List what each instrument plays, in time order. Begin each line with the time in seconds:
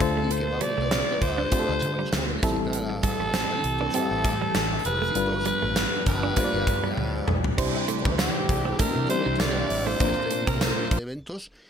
Already playing: alto saxophone A4
0.00 fingered electric bass D2, fm electric piano D3 A3 D4 F4 C5, kick, closed hi-hat
0.17 clean electric guitar A3
0.31 alto saxophone C5, closed hi-hat
0.47 muted clean electric guitar stroke
0.61 clean electric guitar G3, alto saxophone D5, closed hi-hat
0.78 fingered electric bass C2, clean electric guitar A3
0.91 clean electric guitar C4, snare, closed hi-hat
1.21 fingered electric bass D2, alto saxophone C5, muted clean electric guitar stroke, kick, closed hi-hat
1.38 clean electric guitar D4
1.51 fm electric piano A3 D4 F4 G4, clean electric guitar C4, kick, closed hi-hat
1.59 fm electric piano A4
1.69 fingered electric bass D2
1.82 fingered electric bass D3, muted clean electric guitar stroke, closed hi-hat
1.99 clean electric guitar G3
2.13 fingered electric bass D2, snare, closed hi-hat
2.42 fingered electric bass A1, fm electric piano A2 G3 C4 E4 A4, clean electric guitar A3, kick, closed hi-hat
2.73 analog synth pad E3 A3 C4 G4, closed hi-hat
2.90 muted clean electric guitar stroke
3.03 clean electric guitar G3, alto saxophone A4, kick, closed hi-hat
3.20 fingered electric bass A1, clean electric guitar A3
3.34 clean electric guitar C4, snare, closed hi-hat, tambourine
3.64 fingered electric bass C2, muted clean electric guitar stroke, closed hi-hat
3.81 clean electric guitar D4
3.94 fm electric piano G3 C4 E4 G4, clean electric guitar C4, alto saxophone A4, closed hi-hat
4.11 fingered electric bass A1
4.24 fingered electric bass A2, muted clean electric guitar stroke, kick, closed hi-hat
4.42 clean electric guitar G3
4.55 fingered electric bass A1, clean electric guitar A3, snare, closed hi-hat, tambourine
4.71 muted clean electric guitar stroke
4.85 fingered electric bass F1, alto saxophone B4, closed hi-hat
5.02 clean electric guitar A3
5.15 fingered electric bass G1, fm electric piano G2 G3 D4 F4 B4, analog synth pad F3 B3 D4 G4, closed hi-hat
5.32 muted clean electric guitar stroke
5.45 clean electric guitar G3, alto saxophone B4, closed hi-hat
5.62 fingered electric bass A1, clean electric guitar A3
5.76 clean electric guitar B3, snare, closed hi-hat, tambourine
6.06 fingered electric bass G1, alto saxophone B4, muted clean electric guitar stroke, kick, closed hi-hat
6.23 clean electric guitar D4
6.36 fm electric piano G3 D4 F4 C5, clean electric guitar B3, kick, closed hi-hat
6.44 fm electric piano D5
6.54 fingered electric bass G1
6.67 fingered electric bass G2, muted clean electric guitar stroke, kick, closed hi-hat
6.84 clean electric guitar G3
6.97 fingered electric bass D2, high tom
7.28 fingered electric bass B1, clean electric guitar A3, mid tom
7.44 floor tom
7.58 fingered electric bass C2, fm electric piano C3 G3 C4 D4 E4 C5, analog synth pad E3 C4 D4 G4, clean electric guitar C4, analog polysynth D4 E4 G4, kick, crash
7.75 muted clean electric guitar stroke
7.88 clean electric guitar A3, closed hi-hat
8.05 fingered electric bass D2, kick
8.19 clean electric guitar G3, alto saxophone G4, snare, closed hi-hat, tambourine
8.35 muted clean electric guitar stroke
8.49 fingered electric bass C2, kick, closed hi-hat
8.65 clean electric guitar C4
8.79 clean electric guitar A3, alto saxophone A#4, muted fingered electric bass stroke, kick, closed hi-hat
8.96 fingered electric bass C3, muted clean electric guitar stroke
9.09 fm electric piano G3 C4 D4 E4 C5, alto saxophone C5, closed hi-hat
9.26 fingered electric bass C2, clean electric guitar G3
9.39 fingered electric bass C2, clean electric guitar G3, alto saxophone D5, snare, closed hi-hat, tambourine
9.56 muted clean electric guitar stroke
9.70 fingered electric bass A1, open hi-hat
9.86 clean electric guitar A3, alto saxophone C5
10.00 fingered electric bass A#1, fm electric piano A#2 A#3 C4 D4 F4 C5, analog synth pad C3 A#3 F4, clean electric guitar A#3, analog polysynth D4 F4 A#4, kick, closed hi-hat
10.31 muted clean electric guitar stroke, closed hi-hat
10.47 fingered electric bass C2, clean electric guitar C4, alto saxophone A#4, kick, closed hi-hat
10.61 clean electric guitar A#3, alto saxophone C5, snare, closed hi-hat, tambourine
10.91 fingered electric bass A#1, muted clean electric guitar stroke, kick, closed hi-hat